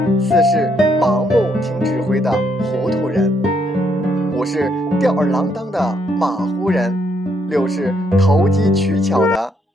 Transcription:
0.00 1.24 C3 medium
0.00 0.25 G5 medium
0.06 0.83 G3 soft
0.30 0.77 F5 medium
0.55 0.77 A3 soft
0.78 1.01 A3 soft
0.78 1.01 D#4 soft
0.78 1.27 D#5 medium
1.04 1.44 G3 soft
1.30 3.41 C3 soft
1.30 2.29 D5 medium
1.54 1.79 A3 soft
1.80 2.04 A3 soft
1.80 2.04 D#4 soft
2.06 2.87 G3 soft
2.32 3.40 C5 medium
2.59 2.86 A3 soft
2.87 3.12 A3 soft
2.87 3.13 D#4 soft
3.15 3.44 G3 soft
3.44 5.75 D3 soft
3.44 4.58 A#4 medium
3.74 4.02 F#3 soft
4.03 4.30 F#3 soft
4.03 4.30 D4 soft
4.32 5.19 D4 soft
4.61 7.50 A4 soft
4.91 5.19 F#3 soft
5.20 5.47 F#3 soft
5.20 5.47 D4 soft
5.50 5.96 D4 soft
5.79 6.25 F#3 soft
6.08 6.37 D4 soft
6.38 6.64 F#3 soft
6.38 6.64 D4 soft
6.67 7.54 F#3 soft
7.26 7.55 D4 soft
7.56 7.81 F#3 soft
7.56 7.81 D4 soft
7.85 8.11 F#3 soft
8.11 9.35 G2 medium
8.38 8.80 D3 soft
8.65 9.06 G3 soft
8.91 9.32 D4 soft
9.16 9.35 G4 soft
9.16 9.35 A#4 medium

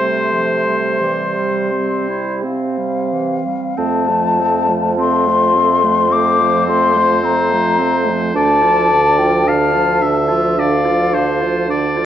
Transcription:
0.00 3.39 C3 medium
0.00 0.34 G3 medium
0.00 1.02 A3 medium
0.00 2.40 C5 medium
0.00 2.15 C6 medium
0.32 0.67 F3 medium
0.66 1.00 G3 medium
1.00 1.37 E3 medium
1.00 2.46 G3 medium
1.35 1.72 G3 medium
1.71 2.10 C4 medium
2.09 2.45 E4 medium
2.43 2.79 C4 medium
2.43 3.77 C4 medium
2.43 3.79 F5 medium
2.78 3.14 G3 medium
3.12 3.47 E3 medium
3.46 3.76 G3 medium
3.77 8.33 F2 medium
3.77 4.11 A3 medium
3.77 4.09 C4 medium
3.77 4.99 A5 loud
4.08 4.42 F3 medium
4.08 4.40 A3 medium
4.39 4.72 A3 medium
4.39 4.70 C4 medium
4.68 4.99 F3 medium
4.68 4.97 A3 medium
4.97 5.29 A3 medium
4.97 5.29 C4 medium
4.97 6.14 C6 loud
5.27 5.59 F3 medium
5.27 5.56 A3 medium
5.54 5.86 A3 medium
5.54 5.84 C4 medium
5.83 6.12 F3 medium
5.83 6.09 A3 medium
6.09 6.40 C4 medium
6.09 8.32 C5 loud
6.09 6.68 D6 loud
6.13 6.43 A3 medium
6.39 6.71 F3 medium
6.39 6.67 A3 medium
6.66 6.99 A3 medium
6.66 6.95 C4 medium
6.66 7.27 C6 loud
6.93 7.22 A3 medium
6.98 7.26 F3 medium
7.22 7.55 A3 medium
7.22 7.53 C4 medium
7.22 8.10 A#5 loud
7.51 7.83 F3 medium
7.51 7.80 A3 medium
7.78 8.11 A3 medium
7.78 8.07 C4 medium
8.05 8.36 F3 medium
8.05 8.33 A3 medium
8.34 12.05 D2 medium
8.34 8.67 D3 medium
8.34 8.63 D4 medium
8.34 9.49 D5 loud
8.34 9.20 A5 loud
8.62 8.94 F3 medium
8.62 8.90 F4 medium
8.89 9.21 D3 medium
8.89 9.19 D4 medium
9.18 9.46 F3 medium
9.18 9.45 F4 medium
9.18 9.49 G5 loud
9.45 9.76 D3 medium
9.45 9.73 D4 medium
9.45 10.03 F5 medium
9.45 10.32 A5 loud
9.72 10.05 F3 medium
9.72 10.03 F4 medium
10.01 10.33 D3 medium
10.01 10.29 D4 medium
10.01 10.60 E5 loud
10.28 10.59 F3 medium
10.28 10.56 F4 medium
10.57 10.90 D3 medium
10.57 10.86 D4 medium
10.57 11.15 D5 loud
10.57 11.66 F5 loud
10.85 11.18 F3 medium
10.85 11.14 F4 medium
11.13 11.45 D3 medium
11.13 11.42 D4 medium
11.13 11.69 C5 loud
11.41 11.70 F3 medium
11.41 11.68 F4 medium
11.68 12.01 D3 medium
11.68 11.98 D4 medium
11.68 12.05 D5 loud
11.97 12.05 F3 medium
11.97 12.05 F4 medium

